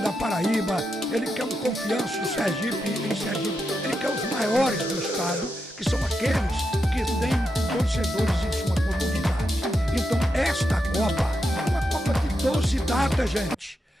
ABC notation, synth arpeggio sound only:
X:1
M:4/4
L:1/16
Q:"Swing 16ths" 1/4=124
K:Cmix
V:1 name="Synth arpeggio sound"
z A, z G z A A z D z A C z A, z G | z G G z C z G B, z G, z E z G G z | C z G B, z G, z E z G G z4 z | D z A C z A, z G z A A z D z A C |
z A, z G z A A z D z A C z A, z G | z G G z C z G B, z G, z E z G G z | C z G B, z G, z E z G G z C z G B, |]